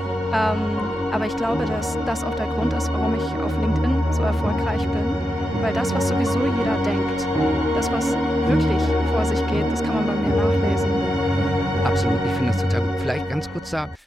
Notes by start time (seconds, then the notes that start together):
Already playing: F#1 F#2 C#4 A#4 C#5 F#5 A#5 C#6 F6
0.02 F#3 C#4 A#4
0.40 F#2
0.77 F#2 C6
1.14 F#3
1.48 D#2 D#3 C#4 F#4
1.87 D#4
2.23 D#4
2.60 D#3
2.96 C#4 D#4 F#4
3.32 D#3
3.69 D#3
4.06 D#4 A#5
4.42 F#1 F#2 C#4 A#4 C#5 F#5 A#5
4.79 F#3
5.16 F#3 C6
5.53 F#2
5.89 F#3 C#4 A#4 C#6
6.26 F#2 C#5 C#6
6.63 F#2
6.99 F#3
7.35 D#2 D#3 C#4 F#4
7.72 D#4
8.09 D#4
8.45 D#3
8.81 C#4 D#4 F#4
9.18 D#3
9.54 D#3
9.91 D#4
10.27 F#1 F#2 C#4 A#4 C#5 F#5 F#6 A#6
10.63 F#3 F#5
11.00 F#3
11.37 F#2
11.73 F#3 C#4 A#4
12.10 F#2
12.47 F#2
12.83 F#3
13.21 D#2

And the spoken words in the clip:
Ähm, aber ich glaube, dass das auch der Grund ist, warum ich auf LinkedIn so erfolgreich bin. Weil das, was sowieso jeder denkt, das, was wirklich vor sich geht, das kann man bei mir nachlesen. Absolut, ich finde das total gut. Vielleicht ganz kurz da,